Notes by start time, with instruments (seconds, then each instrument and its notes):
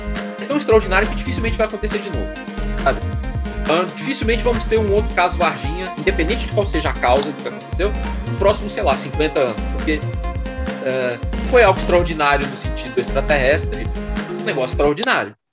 Already playing: clean electric guitar G#3, string section G#3 D#4 F4 C5
0.07 sub bass G#1
0.16 snare, clap, closed hi-hat
0.38 snare, closed hi-hat
0.51 clean electric guitar D#3
0.60 closed hi-hat
0.72 kick
0.82 sub bass F1, clean electric guitar G#3, closed hi-hat
0.94 clean electric guitar G#3, snare
1.04 clean electric guitar F4, snare, clap, closed hi-hat
1.26 sub bass F2, clean electric guitar F3, closed hi-hat
1.38 kick
1.48 sub bass F1, clean electric guitar F3, string section A#4, kick, closed hi-hat
1.60 snare
1.70 closed hi-hat
1.82 sub bass G#1
1.92 snare, clap, open hi-hat
2.13 clean electric guitar D#4, kick, closed hi-hat
2.36 clean electric guitar C4, closed hi-hat
2.48 snare
2.58 sub bass F1, clean electric guitar G#3, snare, closed hi-hat
2.69 closed hi-hat
2.79 clean electric guitar F3, snare, clap, closed hi-hat
2.91 snare
3.02 sub bass F2, closed hi-hat
3.13 kick
3.23 sub bass F1, clean electric guitar C4, closed hi-hat
3.35 kick
3.45 clean electric guitar G#3, snare, closed hi-hat
3.57 sub bass G#1
3.67 snare, clap, closed hi-hat
3.89 snare, closed hi-hat
4.01 clean electric guitar D#3
4.11 closed hi-hat
4.22 kick
4.32 sub bass F1, clean electric guitar G#3, closed hi-hat
4.45 clean electric guitar G#3, snare
4.54 clean electric guitar F4, kick, clap, closed hi-hat
4.67 snare
4.76 sub bass F2, clean electric guitar F3, closed hi-hat
4.88 kick
4.98 sub bass A#1, string section C#3 A#3, clean electric guitar A#3, kick, closed hi-hat
5.10 snare
5.20 closed hi-hat
5.32 sub bass C#2
5.42 snare, clap, open hi-hat
5.64 clean electric guitar G#4, kick, closed hi-hat
5.86 clean electric guitar F4, closed hi-hat
5.97 snare
6.08 sub bass A#1, clean electric guitar C4, snare, closed hi-hat
6.19 closed hi-hat
6.29 clean electric guitar A#3, snare, clap, closed hi-hat
6.41 snare
6.51 sub bass A#2, closed hi-hat
6.63 kick
6.73 sub bass A#1, clean electric guitar F4, closed hi-hat
6.85 kick
6.95 clean electric guitar C4, snare, closed hi-hat
7.08 sub bass C#2
7.17 snare, clap, closed hi-hat
7.39 snare, closed hi-hat
7.51 clean electric guitar G#3
7.61 closed hi-hat
7.73 kick
7.83 sub bass A#1, clean electric guitar C4, closed hi-hat
7.95 clean electric guitar C4, snare
8.05 clean electric guitar A#4, snare, clap, closed hi-hat
8.27 sub bass A#2, clean electric guitar A#3, closed hi-hat
8.38 kick
8.48 sub bass A#1, clean electric guitar A#3, string section C5, kick, closed hi-hat
8.60 snare
8.70 closed hi-hat
8.82 sub bass C#2
8.92 snare, clap, open hi-hat
9.13 clean electric guitar G#4, kick, closed hi-hat
9.36 clean electric guitar F4, closed hi-hat
9.48 snare
9.58 sub bass A#1, clean electric guitar C4, snare, closed hi-hat
9.70 closed hi-hat
9.80 clean electric guitar A#3, snare, clap, closed hi-hat
9.92 snare
10.02 sub bass A#2, closed hi-hat
10.14 kick
10.24 sub bass A#1, clean electric guitar F4, closed hi-hat
10.35 kick
10.46 clean electric guitar C4, snare, closed hi-hat
10.58 sub bass C#2
10.68 snare, clap, closed hi-hat
10.90 snare, closed hi-hat
11.01 clean electric guitar G#3
11.12 closed hi-hat
11.23 kick
11.33 sub bass A#1, clean electric guitar A#3, snare, open hi-hat
11.38 snare, open hi-hat
11.44 clean electric guitar C4, snare, open hi-hat
11.49 snare, open hi-hat
11.55 clean electric guitar F4, clap, closed hi-hat
11.67 sub bass A#2
11.76 sub bass F1, clean electric guitar D#4, snare, open hi-hat
11.83 snare, open hi-hat
11.88 sub bass A#1, snare, open hi-hat
11.93 snare, open hi-hat
11.99 sub bass F1, string section D#3 C4 F4 G#4, clean electric guitar F3, kick, closed hi-hat
12.10 snare
12.20 closed hi-hat
12.33 sub bass G#1
12.42 snare, clap, open hi-hat
12.64 clean electric guitar D#4, kick, closed hi-hat
12.86 clean electric guitar C4, closed hi-hat
12.98 snare
13.08 sub bass F1, clean electric guitar G#3, snare, closed hi-hat
13.19 closed hi-hat
13.30 clean electric guitar F3, snare, clap, closed hi-hat
13.41 snare
13.52 sub bass F2, marimba G#4, closed hi-hat
13.63 kick
13.73 sub bass F1, clean electric guitar C4, closed hi-hat
13.85 kick
13.95 clean electric guitar G#3, snare, closed hi-hat
14.08 sub bass G#1
14.17 snare, clap, closed hi-hat
14.29 marimba F4
14.39 marimba F4, snare, closed hi-hat
14.52 clean electric guitar D#3
14.61 closed hi-hat
14.73 kick
14.83 sub bass F1, clean electric guitar G#3, closed hi-hat